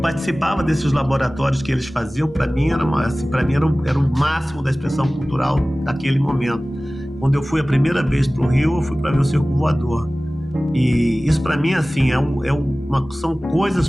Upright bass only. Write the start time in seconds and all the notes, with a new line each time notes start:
Already playing: D2
0.57 C#2
2.35 B1
2.71 D2
3.42 D#2
5.21 C#2
5.57 D2
6.28 C#2
8.07 B1
8.42 D2
9.14 D#2
10.92 C#2
11.28 D2
12.00 C#2
13.78 B1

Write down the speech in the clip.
participava desses laboratórios que eles faziam, para mim era assim, para mim era, era o máximo da expressão cultural daquele momento. Quando eu fui a primeira vez para o Rio, eu fui para ver o circo voador. E isso para mim assim é, um, é uma, são coisas